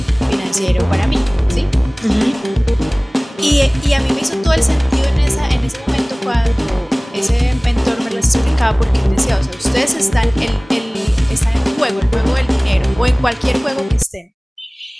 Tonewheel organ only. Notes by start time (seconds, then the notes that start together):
0.55 G3
0.67 A#2
0.78 A#3
0.91 D#3
1.02 C3
1.49 F3
1.73 C3
1.85 C3
2.44 G3
2.56 A#2
2.67 A#3
2.80 D#3
3.38 G3
3.61 C3
3.74 C3
4.33 G3
4.45 A#2
4.56 A#3
4.69 D#3
5.27 G3
5.51 C3
5.63 C3
6.22 G3
6.34 A#2
6.45 A#3
6.58 D#3
7.16 G3
7.40 C3
7.52 C3
8.11 G3
8.23 A#2
8.34 A#3
8.46 D#3
9.05 G3
9.28 C3
9.41 C3
9.99 G3
10.12 A#2
10.23 A#3
10.36 D#3
10.94 G3
11.17 C3
11.30 C3
11.89 G3
12.01 A#2
12.12 A#3
12.25 D#3
12.83 G3
13.07 C3
13.19 C3
13.78 G3
13.90 A#2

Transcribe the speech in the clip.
financiero para mí, ¿sí? Y, y, a mí me hizo todo el sentido en, esa, en ese momento cuando ese mentor me las explicaba porque él decía, o sea, ustedes están, el, el, están en un juego, el juego del dinero o en cualquier juego que estén.